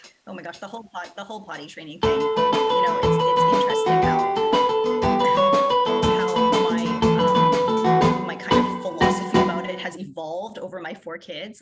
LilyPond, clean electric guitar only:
\new Staff \with { instrumentName = "Clean electric guitar" } { \time 12/8 \key d \major \tempo 4. = 120 r1. | a'4 b'8 a'8 b'4 a'8 b'8 b'4 a'8 fis'8 | g'4 a'8 b'8 a'4 g'8 b'8 cis''4 b'8 a'8 | a'4 b'8 a'8 r4 a'8 b'8 b'4 a'8 fis'8 |
<g' a' b'>8 r4 <g' a' b'>8 r4 <fis' g' b'>8 r8 <fis' g' b'>8 r4. | }